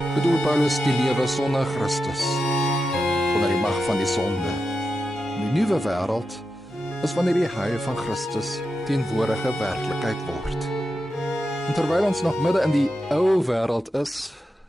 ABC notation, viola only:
X:1
M:3/4
L:1/16
Q:1/4=82
K:Db
V:1 name="Viola"
=A12 | F4 F4 F4 | D4 D4 C3 z | F A F A F A F A F A F A |
G =A G A G A G A G A G A | A4 G4 G4 |]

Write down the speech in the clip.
bedoel Paulus die lewe sonder Christus onder die mag van die sonde. En die nuwe wêreld is wanneer die heil van Christus teenwoordige werklikheid word. En terwyl ons nog midde in die ou wêreld is,